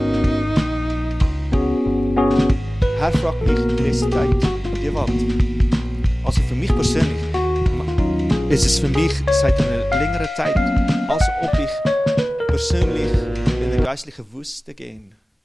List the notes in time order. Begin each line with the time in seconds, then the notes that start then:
Already playing: G#1 B3 C#4 D#4 F#4 A#4
0.13 snare
0.24 kick, ride
0.56 A#1, snare, hi-hat pedal, ride
0.90 ride
1.11 ride
1.20 C#2, kick, ride
1.52 B3 C#4 F#4 G#4, kick, ride
1.74 muted picked electric bass stroke
1.86 G1
2.16 B3 C#4 F#4 G#4
2.38 snare
2.49 G#1, kick, ride
2.82 B4, kick, ride
3.03 ride
3.13 A#1, snare, hi-hat pedal, ride
3.41 A4
3.46 A#3 B3 F#4 A#4, kick, ride
3.68 snare
3.78 B1, ride
4.02 G#4
4.11 G4, ride
4.32 kick
4.42 G1 F#4, snare, hi-hat pedal, ride
4.63 F4, snare
4.75 ride
4.97 ride
5.07 G#1 A#3 B3 F#4, ride
5.29 snare
5.40 kick, ride
5.60 kick, ride
5.72 A#1, snare, hi-hat pedal, ride
6.04 kick, ride
6.26 ride
6.35 B1, kick, ride
6.69 A#3 B3 F#4 G#4, kick, ride
6.91 ride
7.00 D#2, snare, hi-hat pedal, ride
7.22 snare
7.34 F#4, snare, ride
7.56 ride
7.66 D#2, kick, ride
7.87 F4, snare
7.98 F#3 C#4 D#4 F4, kick, ride
8.19 ride
8.30 A#1 G#4, snare, hi-hat pedal, ride
8.51 A#4
8.63 kick, ride
8.85 snare, ride
8.94 C#2 G#4, ride
9.28 C#5, ride
9.49 kick, ride
9.58 G1, snare, hi-hat pedal, ride
9.92 F5, snare, ride
10.14 ride
10.24 ride
10.45 D#5, snare
10.55 F#3 A#3 B3 C#4 F5, kick, ride
10.77 kick, ride
10.88 snare, hi-hat pedal, ride
11.10 D#5
11.20 F#5, kick, ride
11.43 snare, ride
11.48 D5
11.53 D#5, kick, snare
11.85 C#5, snare
12.06 snare
12.17 B4, snare
12.40 A#4
12.49 floor tom
12.70 floor tom
12.81 G#1 D#4 F#4 A#4 B4, kick, ride
12.86 A#2
13.03 snare
13.14 kick
13.35 ride
13.46 A#1 B2, snare, hi-hat pedal, ride
13.78 B3 D#4 F#4 A#4, kick
13.82 D#3